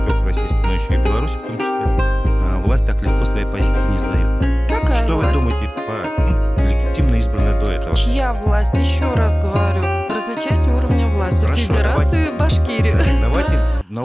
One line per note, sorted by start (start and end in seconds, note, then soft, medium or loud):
0.00 0.68 C4 loud
0.00 0.69 D#4 medium
0.00 0.69 G4 medium
0.00 0.69 A#4 loud
0.09 0.45 G#1 loud
0.09 0.17 A#4 loud
0.37 0.64 G#4 medium
0.50 0.84 G#1 medium
0.64 1.06 A#4 loud
0.89 1.36 A#1 medium
0.89 1.34 C4 medium
0.89 1.34 D#4 medium
0.89 1.34 G4 medium
0.89 1.35 C5 medium
1.05 1.59 G#4 medium
1.43 1.55 C4 medium
1.43 1.56 D#4 medium
1.43 1.56 G4 medium
1.43 1.56 C5 medium
1.58 1.79 C4 medium
1.58 1.80 D#4 medium
1.58 1.80 G4 medium
1.58 1.99 G4 loud
1.58 1.81 A#4 medium
1.85 1.96 G#1 medium
1.85 2.17 C4 medium
1.85 2.18 D#4 medium
1.85 2.18 G4 medium
1.85 2.18 C5 medium
1.98 2.21 G1 loud
1.98 3.84 C5 loud
2.24 2.61 G#1 loud
2.24 2.90 C4 medium
2.24 2.91 D#4 medium
2.24 2.91 G4 medium
2.24 2.92 A#4 medium
2.67 3.01 G#1 loud
3.05 3.53 G1 medium
3.05 3.50 C4 medium
3.05 3.50 D#4 medium
3.05 3.51 G4 medium
3.05 3.51 A#4 loud
3.59 4.07 G1 loud
3.59 3.71 C4 medium
3.59 3.72 D#4 medium
3.59 3.72 G4 medium
3.59 3.73 A#4 loud
3.74 3.95 C4 medium
3.74 3.96 D#4 medium
3.74 3.96 G4 medium
3.74 3.97 C5 loud
4.01 4.33 C4 medium
4.01 4.34 D#4 medium
4.01 4.34 G4 medium
4.01 4.35 A#4 loud
4.14 4.37 G#1 loud
4.40 4.77 A#1 loud
4.40 4.63 C#4 medium
4.40 4.69 C#4 medium
4.40 4.63 F4 medium
4.40 4.64 G#4 medium
4.40 4.64 C5 medium
4.67 5.12 C#4 medium
4.67 5.23 D#4 medium
4.67 5.12 F4 medium
4.67 5.13 G#4 medium
4.67 5.13 D#5 medium
4.83 5.17 A#1 loud
5.21 5.69 C#2 medium
5.21 5.66 C#4 medium
5.21 5.66 F4 medium
5.21 5.50 F4 medium
5.21 5.67 G#4 medium
5.21 5.67 C5 medium
5.50 5.78 G#4 loud
5.75 6.09 C#4 medium
5.75 6.09 F4 medium
5.75 6.04 F4 loud
5.75 6.09 G#4 medium
5.75 6.10 D#5 medium
6.04 6.58 D#4 loud
6.17 6.29 A#1 medium
6.17 6.49 C#4 medium
6.17 6.50 F4 medium
6.17 6.50 G#4 medium
6.17 6.51 A#4 medium
6.30 6.54 G#1 loud
6.56 6.93 A#1 loud
6.56 6.79 C#4 medium
6.56 7.35 C#4 medium
6.56 6.79 F4 medium
6.56 6.80 G#4 medium
6.56 6.80 D#5 medium
6.83 7.28 C#4 medium
6.83 7.28 F4 medium
6.83 7.29 G#4 medium
6.83 7.29 C5 medium
6.99 7.33 A#1 loud
7.37 7.85 G#1 medium
7.37 7.82 C#4 medium
7.37 7.83 F4 medium
7.37 7.83 G#4 medium
7.37 7.83 D#5 loud
7.92 8.39 G#1 medium
7.92 8.07 A#4 medium
7.92 8.07 C#5 medium
8.07 8.19 C5 medium
8.07 8.19 D#5 medium
8.20 8.34 C#5 medium
8.20 8.34 F5 medium
8.35 8.46 D#5 medium
8.35 8.46 G5 medium
8.46 8.70 A#1 loud
8.46 8.61 F5 medium
8.46 8.61 G#5 medium
8.62 8.87 G5 medium
8.62 8.87 A#5 medium
8.73 9.10 D#2 loud
8.73 8.95 C#4 medium
8.73 9.02 C#4 medium
8.73 8.96 F4 medium
8.73 8.96 G4 medium
8.73 8.96 C5 medium
9.00 9.44 C#4 medium
9.00 9.55 D#4 loud
9.00 9.45 F4 medium
9.00 9.45 G4 medium
9.00 9.46 C5 medium
9.15 9.49 D#2 loud
9.54 10.01 F2 medium
9.54 9.98 C#4 medium
9.54 9.99 F4 medium
9.54 9.82 F4 loud
9.54 9.99 G4 medium
9.54 10.00 C#5 medium
9.82 10.09 G4 loud
10.08 10.41 C#4 medium
10.08 10.42 F4 medium
10.08 10.34 F4 loud
10.08 10.42 G4 medium
10.08 10.42 D#5 medium
10.37 10.90 D#4 medium
10.50 10.64 D#2 medium
10.50 10.82 C#4 medium
10.50 10.82 F4 medium
10.50 10.83 G4 medium
10.50 10.83 C#5 medium
10.63 10.86 C#2 loud
10.89 11.26 D#2 loud
10.89 11.11 C#4 medium
10.89 11.67 C#4 medium
10.89 11.12 F4 medium
10.89 11.12 G4 medium
10.89 11.13 C5 medium
11.16 11.61 C#4 medium
11.16 11.61 F4 medium
11.16 11.61 G4 medium
11.16 11.62 C5 medium
11.31 11.65 D#2 loud
11.70 11.94 C#2 medium
11.70 12.15 C#4 medium
11.70 12.15 F4 medium
11.70 12.15 G4 medium
11.70 12.16 C5 loud
11.98 12.11 C#2 loud
12.13 12.23 D#2 medium
12.24 12.57 C#4 medium
12.24 12.58 F4 medium
12.24 12.58 G4 medium
12.24 12.59 D#5 loud
12.40 12.50 C#2 medium
12.52 12.65 D#2 loud
12.66 12.98 C#4 medium
12.66 12.99 F4 medium
12.66 12.99 G4 medium
12.66 12.99 C#5 loud
12.79 12.92 D#2 medium
12.94 13.04 C#2 medium
13.05 13.42 A#1 loud
13.05 13.28 C#4 medium
13.05 13.34 C#4 medium
13.05 13.28 F4 medium
13.05 13.28 G#4 medium
13.05 13.29 C5 medium
13.32 13.77 C#4 medium
13.32 13.81 D#4 loud
13.32 13.77 F4 medium
13.32 13.78 G#4 medium
13.32 13.78 C5 medium
13.48 13.81 A#1 loud